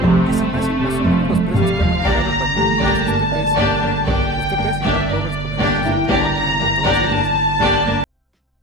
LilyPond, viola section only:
\new Staff \with { instrumentName = "Viola section" } { \time 4/4 \key g \dorian \tempo 4 = 119 << { c'4 a8 g8 f8 a8 g8 f8 | d'8 r8 d'8 d'8 d'8 r8 d'8 d'8 | d'8 r8 d'8 d'8 d'8 r8 d'8 d'8 | d'8 r8 d'8 d'8 d'8 r8 d'8 d'8 | } \\ { c8 a8 r2. | bes8 r8 bes8 bes8 bes8 r8 bes8 bes8 | bes8 r8 bes8 bes8 bes8 r8 bes8 bes8 | bes8 r8 bes8 bes8 bes8 r8 bes8 bes8 | } >> }